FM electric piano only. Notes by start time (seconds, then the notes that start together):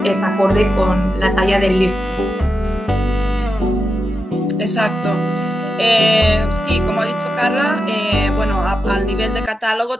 Already playing: G3 A3 B3 D4 F#4
0.49 G3 A3 B3 D4 F#4
1.22 G3 A3 B3 D4 F#4
2.17 G3 A3 B3 D4 G4
2.88 G3 A3 B3 D4 F#4
3.60 G3 A3 B3 D4 F#4
4.31 E3 G3 B3 D4 F#4
5.03 E3 G3 B3 D4 F#4
5.98 E3 G3 B3 D4 G4
6.69 E3 G3 B3 D4 F#4
7.42 G3 A3 B3 D4 F#4
8.12 G3 A3 B3 D4 F#4
8.84 G3 A3 B3 D4 F#4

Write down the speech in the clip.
es acorde con la talla del listing. Exacto. Eh, sí, como ha dicho Carla, eh, bueno, al nivel de catálogo